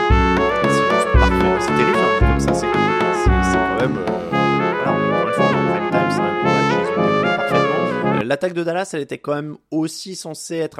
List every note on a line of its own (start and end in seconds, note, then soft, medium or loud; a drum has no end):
0.00 0.13 F4 medium
0.00 0.12 G#4 loud
0.10 0.40 F#2 medium
0.10 0.41 F#4 loud
0.10 0.39 A4 loud
0.10 davul low medium
0.24 davul high soft
0.36 0.47 F#3 medium
0.36 0.48 A3 medium
0.36 0.53 A4 medium
0.36 0.53 C#5 medium
0.36 davul high medium
0.51 0.64 B4 medium
0.51 0.66 D5 medium
0.51 davul high soft
0.62 0.77 C#2 medium
0.62 0.90 A4 medium
0.62 0.92 C#5 loud
0.62 davul high medium
0.78 davul high soft
0.89 1.00 F#3 medium
0.89 1.00 A3 medium
0.89 1.03 B4 medium
0.89 1.04 D5 loud
0.89 davul high medium
1.04 1.18 A4 medium
1.04 1.17 C#5 medium
1.04 davul high soft
1.14 1.45 F#2 medium
1.14 1.30 F#4 loud
1.14 1.30 B4 loud
1.14 davul low loud
1.29 1.59 F#4 medium
1.29 1.59 A4 loud
1.29 davul high soft
1.40 1.53 F#3 medium
1.40 1.53 A3 medium
1.40 davul high medium
1.56 1.72 F4 medium
1.56 1.70 G#4 medium
1.56 davul high soft
1.68 1.83 D2 medium
1.68 1.96 F#4 medium
1.68 1.96 A4 loud
1.68 davul high medium
1.83 davul high soft
1.94 2.06 F#3 medium
1.94 2.06 A3 medium
1.94 2.20 A4 loud
1.94 2.20 C#5 loud
1.94 davul high medium
2.09 davul high soft
2.21 2.51 C#2 medium
2.21 2.34 C#4 medium
2.21 2.34 F4 medium
2.21 davul low medium
2.37 davul high soft
2.47 2.58 F3 medium
2.47 2.59 G#3 medium
2.47 davul high medium
2.61 2.70 F4 medium
2.61 2.70 G#4 medium
2.61 davul high soft
2.71 2.88 G#1 loud
2.71 2.88 F4 medium
2.71 2.76 F#4 medium
2.71 2.90 G#4 loud
2.71 2.75 A4 medium
2.71 davul high medium
2.87 3.16 F#4 medium
2.87 3.17 A4 loud
2.87 davul high soft
3.00 3.10 F3 medium
3.00 3.12 G#3 medium
3.00 davul high medium
3.15 3.29 F4 medium
3.15 3.30 G#4 medium
3.15 davul high soft
3.26 3.55 F#2 loud
3.26 3.80 C#4 medium
3.26 3.80 F#4 loud
3.26 davul low medium
3.40 davul high soft
3.52 3.63 F#3 medium
3.52 3.64 A3 medium
3.52 davul high medium
3.67 davul high soft
3.79 3.94 D2 medium
3.79 davul high medium
3.95 davul high soft
4.05 4.16 F#3 medium
4.05 4.16 A3 medium
4.05 davul high medium
4.21 davul high soft
4.31 4.60 C#2 medium
4.31 4.43 F3 medium
4.31 4.44 G#3 medium
4.31 4.61 F4 medium
4.31 4.61 G#4 loud
4.59 4.70 F3 soft
4.59 4.70 G#3 soft
4.59 4.75 F#4 medium
4.59 4.75 A4 medium
4.73 4.85 G#4 medium
4.73 4.88 B4 medium
4.84 5.13 G#1 medium
4.84 4.96 F3 medium
4.84 4.96 G#3 medium
4.84 5.13 G#4 medium
4.84 5.12 C#5 medium
5.11 5.23 F3 medium
5.11 5.21 G#3 medium
5.11 5.25 B4 medium
5.11 5.25 D5 medium
5.25 5.41 B4 medium
5.25 5.40 D5 medium
5.37 5.66 C#2 loud
5.37 5.48 F3 medium
5.37 5.48 G#3 medium
5.37 5.54 G#4 medium
5.37 5.55 C#5 loud
5.52 5.80 F#4 medium
5.52 5.81 A4 medium
5.65 5.76 F3 medium
5.65 5.76 G#3 medium
5.78 5.90 F4 medium
5.78 5.91 G#4 medium
5.90 6.19 G#1 medium
5.90 6.02 F3 medium
5.90 6.02 G#3 medium
5.90 6.17 C#4 medium
5.90 6.20 F4 medium
6.15 6.29 F3 medium
6.15 6.27 G#3 medium
6.15 6.43 F4 medium
6.15 6.47 G#4 medium
6.43 6.72 C#2 loud
6.43 6.54 F3 medium
6.43 6.54 G#3 medium
6.43 6.72 F4 medium
6.43 6.72 A4 loud
6.69 6.80 F3 medium
6.69 6.80 G#3 medium
6.69 6.87 G#4 medium
6.69 6.86 B4 medium
6.85 6.99 A4 medium
6.85 6.99 C#5 medium
6.96 7.25 G#1 medium
6.96 7.07 F3 medium
6.96 7.07 G#3 medium
6.96 7.25 G#4 medium
6.96 7.25 D5 loud
7.23 7.34 F3 medium
7.23 7.34 G#3 medium
7.23 7.37 C#5 medium
7.23 7.37 F5 loud
7.38 7.52 C#5 medium
7.38 7.53 F5 medium
7.49 7.64 C#2 loud
7.49 7.60 F3 medium
7.49 7.60 G#3 medium
7.49 7.67 G#4 loud
7.49 7.66 D5 loud
7.65 7.93 A4 medium
7.65 7.93 C#5 medium
7.74 7.99 B1 medium
7.74 7.85 F3 medium
7.74 7.86 G#3 medium
7.92 8.02 G#4 medium
7.92 8.03 B4 medium
8.00 8.21 C#2 medium
8.00 8.11 F3 medium
8.00 8.13 G#3 medium
8.00 8.11 F4 medium
8.05 8.13 G#4 medium
8.09 8.19 F#4 medium
8.09 8.20 A4 medium
8.17 8.21 F4 medium